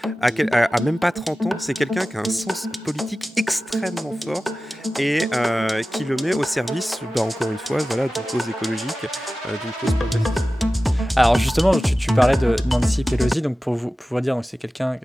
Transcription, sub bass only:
0, 0, Header, 1, 2, 480
1, 0, Start_track
1, 0, Tempo, 491803
1, 35, Time_signature, 4, 2, 24, 8
1, 13012, End_track
2, 0, Start_track
2, 0, Title_t, "Sub bass"
2, 0, Program_c, 0, 38
2, 165, Note_on_c, 0, 33, 95
2, 258, Note_off_c, 0, 33, 0
2, 275, Note_on_c, 0, 45, 88
2, 386, Note_off_c, 0, 45, 0
2, 404, Note_on_c, 0, 33, 99
2, 498, Note_off_c, 0, 33, 0
2, 753, Note_on_c, 0, 33, 92
2, 865, Note_off_c, 0, 33, 0
2, 885, Note_on_c, 0, 33, 84
2, 978, Note_off_c, 0, 33, 0
2, 1234, Note_on_c, 0, 33, 81
2, 1346, Note_off_c, 0, 33, 0
2, 1364, Note_on_c, 0, 33, 86
2, 1458, Note_off_c, 0, 33, 0
2, 1604, Note_on_c, 0, 31, 91
2, 1698, Note_off_c, 0, 31, 0
2, 1713, Note_on_c, 0, 33, 94
2, 1825, Note_off_c, 0, 33, 0
2, 2083, Note_on_c, 0, 33, 96
2, 2178, Note_off_c, 0, 33, 0
2, 2193, Note_on_c, 0, 45, 85
2, 2305, Note_off_c, 0, 45, 0
2, 2325, Note_on_c, 0, 33, 99
2, 2418, Note_off_c, 0, 33, 0
2, 2674, Note_on_c, 0, 33, 90
2, 2786, Note_off_c, 0, 33, 0
2, 2806, Note_on_c, 0, 33, 82
2, 2899, Note_off_c, 0, 33, 0
2, 3154, Note_on_c, 0, 33, 81
2, 3265, Note_off_c, 0, 33, 0
2, 3287, Note_on_c, 0, 33, 83
2, 3379, Note_off_c, 0, 33, 0
2, 3524, Note_on_c, 0, 31, 95
2, 3618, Note_off_c, 0, 31, 0
2, 3634, Note_on_c, 0, 33, 89
2, 3745, Note_off_c, 0, 33, 0
2, 4006, Note_on_c, 0, 33, 98
2, 4099, Note_off_c, 0, 33, 0
2, 4115, Note_on_c, 0, 45, 87
2, 4226, Note_off_c, 0, 45, 0
2, 4245, Note_on_c, 0, 33, 90
2, 4338, Note_off_c, 0, 33, 0
2, 4594, Note_on_c, 0, 33, 94
2, 4705, Note_off_c, 0, 33, 0
2, 4725, Note_on_c, 0, 33, 82
2, 4819, Note_off_c, 0, 33, 0
2, 5075, Note_on_c, 0, 33, 85
2, 5186, Note_off_c, 0, 33, 0
2, 5205, Note_on_c, 0, 33, 84
2, 5298, Note_off_c, 0, 33, 0
2, 5444, Note_on_c, 0, 31, 101
2, 5538, Note_off_c, 0, 31, 0
2, 5554, Note_on_c, 0, 33, 96
2, 5665, Note_off_c, 0, 33, 0
2, 5924, Note_on_c, 0, 33, 102
2, 6018, Note_off_c, 0, 33, 0
2, 6033, Note_on_c, 0, 45, 86
2, 6145, Note_off_c, 0, 45, 0
2, 6164, Note_on_c, 0, 33, 97
2, 6258, Note_off_c, 0, 33, 0
2, 6515, Note_on_c, 0, 33, 91
2, 6626, Note_off_c, 0, 33, 0
2, 6645, Note_on_c, 0, 33, 88
2, 6738, Note_off_c, 0, 33, 0
2, 6995, Note_on_c, 0, 33, 83
2, 7106, Note_off_c, 0, 33, 0
2, 7127, Note_on_c, 0, 33, 83
2, 7220, Note_off_c, 0, 33, 0
2, 7366, Note_on_c, 0, 31, 95
2, 7459, Note_off_c, 0, 31, 0
2, 7475, Note_on_c, 0, 33, 92
2, 7586, Note_off_c, 0, 33, 0
2, 7846, Note_on_c, 0, 33, 100
2, 7939, Note_off_c, 0, 33, 0
2, 7955, Note_on_c, 0, 45, 90
2, 8066, Note_off_c, 0, 45, 0
2, 8086, Note_on_c, 0, 33, 96
2, 8179, Note_off_c, 0, 33, 0
2, 8435, Note_on_c, 0, 33, 94
2, 8546, Note_off_c, 0, 33, 0
2, 8565, Note_on_c, 0, 33, 86
2, 8659, Note_off_c, 0, 33, 0
2, 8915, Note_on_c, 0, 33, 82
2, 9122, Note_off_c, 0, 33, 0
2, 9765, Note_on_c, 0, 33, 101
2, 9858, Note_off_c, 0, 33, 0
2, 9875, Note_on_c, 0, 45, 86
2, 9986, Note_off_c, 0, 45, 0
2, 10007, Note_on_c, 0, 33, 99
2, 10099, Note_off_c, 0, 33, 0
2, 10356, Note_on_c, 0, 33, 91
2, 10466, Note_off_c, 0, 33, 0
2, 10487, Note_on_c, 0, 33, 89
2, 10579, Note_off_c, 0, 33, 0
2, 10834, Note_on_c, 0, 33, 84
2, 10945, Note_off_c, 0, 33, 0
2, 10965, Note_on_c, 0, 33, 85
2, 11059, Note_off_c, 0, 33, 0
2, 11205, Note_on_c, 0, 31, 99
2, 11298, Note_off_c, 0, 31, 0
2, 11314, Note_on_c, 0, 33, 90
2, 11426, Note_off_c, 0, 33, 0
2, 11686, Note_on_c, 0, 33, 94
2, 11779, Note_off_c, 0, 33, 0
2, 11796, Note_on_c, 0, 45, 88
2, 11906, Note_off_c, 0, 45, 0
2, 11924, Note_on_c, 0, 33, 98
2, 12018, Note_off_c, 0, 33, 0
2, 12274, Note_on_c, 0, 33, 89
2, 12385, Note_off_c, 0, 33, 0
2, 12405, Note_on_c, 0, 33, 92
2, 12499, Note_off_c, 0, 33, 0
2, 12756, Note_on_c, 0, 33, 83
2, 12866, Note_off_c, 0, 33, 0
2, 12885, Note_on_c, 0, 33, 83
2, 12979, Note_off_c, 0, 33, 0
2, 13012, End_track
0, 0, End_of_file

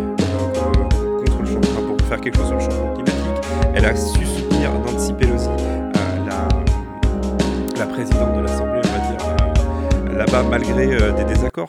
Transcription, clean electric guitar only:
0, 0, Header, 1, 2, 480
1, 0, Start_track
1, 0, Tempo, 721154
1, 1562, Time_signature, 4, 2, 24, 8
1, 7652, End_track
2, 0, Start_track
2, 0, Title_t, "Clean electric guitar"
2, 0, Program_c, 0, 27
2, 0, Note_on_c, 0, 60, 57
2, 0, Note_on_c, 0, 68, 69
2, 138, Note_on_c, 0, 63, 59
2, 372, Note_off_c, 0, 68, 0
2, 374, Note_on_c, 0, 68, 61
2, 617, Note_off_c, 0, 63, 0
2, 619, Note_on_c, 0, 63, 62
2, 847, Note_off_c, 0, 60, 0
2, 854, Note_on_c, 0, 60, 54
2, 1089, Note_off_c, 0, 63, 0
2, 1092, Note_on_c, 0, 63, 55
2, 1324, Note_off_c, 0, 60, 0
2, 1332, Note_on_c, 0, 60, 58
2, 1572, Note_off_c, 0, 68, 0
2, 1575, Note_on_c, 0, 68, 67
2, 1620, Note_off_c, 0, 60, 0
2, 1806, Note_on_c, 0, 61, 55
2, 1826, Note_off_c, 0, 63, 0
2, 2045, Note_on_c, 0, 63, 57
2, 2284, Note_off_c, 0, 68, 0
2, 2286, Note_on_c, 0, 68, 61
2, 2523, Note_off_c, 0, 63, 0
2, 2526, Note_on_c, 0, 63, 63
2, 2760, Note_off_c, 0, 61, 0
2, 2768, Note_on_c, 0, 61, 50
2, 2999, Note_off_c, 0, 63, 0
2, 3002, Note_on_c, 0, 63, 50
2, 3231, Note_off_c, 0, 61, 0
2, 3239, Note_on_c, 0, 61, 54
2, 3482, Note_off_c, 0, 68, 0
2, 3485, Note_on_c, 0, 68, 61
2, 3533, Note_off_c, 0, 61, 0
2, 3721, Note_on_c, 0, 60, 55
2, 3958, Note_off_c, 0, 63, 0
2, 3960, Note_on_c, 0, 63, 56
2, 4195, Note_off_c, 0, 68, 0
2, 4198, Note_on_c, 0, 68, 66
2, 4438, Note_off_c, 0, 63, 0
2, 4441, Note_on_c, 0, 63, 64
2, 4673, Note_off_c, 0, 60, 0
2, 4681, Note_on_c, 0, 60, 53
2, 4925, Note_off_c, 0, 63, 0
2, 4927, Note_on_c, 0, 63, 58
2, 5159, Note_off_c, 0, 60, 0
2, 5167, Note_on_c, 0, 60, 55
2, 5402, Note_off_c, 0, 68, 0
2, 5405, Note_on_c, 0, 68, 64
2, 5456, Note_off_c, 0, 60, 0
2, 5646, Note_on_c, 0, 61, 56
2, 5666, Note_off_c, 0, 63, 0
2, 5888, Note_on_c, 0, 63, 59
2, 6122, Note_off_c, 0, 68, 0
2, 6124, Note_on_c, 0, 68, 61
2, 6365, Note_off_c, 0, 63, 0
2, 6368, Note_on_c, 0, 63, 60
2, 6595, Note_off_c, 0, 61, 0
2, 6603, Note_on_c, 0, 61, 57
2, 6842, Note_off_c, 0, 63, 0
2, 6845, Note_on_c, 0, 63, 53
2, 7074, Note_off_c, 0, 61, 0
2, 7082, Note_on_c, 0, 61, 57
2, 7325, Note_off_c, 0, 68, 0
2, 7327, Note_on_c, 0, 68, 60
2, 7374, Note_off_c, 0, 61, 0
2, 7652, Note_off_c, 0, 63, 0
2, 7652, Note_off_c, 0, 68, 0
2, 7652, End_track
0, 0, End_of_file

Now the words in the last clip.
contre le changement enfin, pour faire quelque chose sur le changement climatique. Elle a su soutenir Nancy Pelosi la la présidente de l'Assemblée, on va dire, euh, là-bas, malgré euh, des désaccords.